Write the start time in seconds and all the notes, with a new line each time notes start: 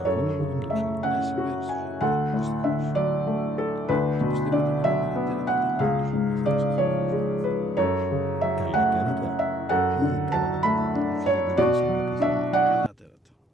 0.05 F#2 A4 C#5
0.39 C#3
0.70 A3 E5
1.03 C#4 F#5
1.38 F#4
1.69 G#5
2.01 D2 A4 F#5
2.33 A2
2.64 D3 E5
2.95 F#3 D5
3.27 A3
3.58 A4
3.88 D2 D4 B4
4.21 B2
4.52 D3 D5
4.84 F#3 E5
5.15 B3
5.47 F#5
5.79 C#2 G#4 F5
6.13 G#2
6.45 C#3 D5
6.78 F3 C#5
7.12 G#3
7.44 B4
7.77 F#2 A4 C#5
8.11 C#3
8.41 F#3 E5
8.74 A3 F#5
9.07 C#4
9.39 E5
9.69 F#2 A4 F#5
10.01 D3
10.32 F#3 A5
10.63 A3 B5
10.95 D4
11.26 C#5
11.57 B2 F#4 D5
11.89 F#3
12.20 D4 E5
12.52 F#3 D5 F#5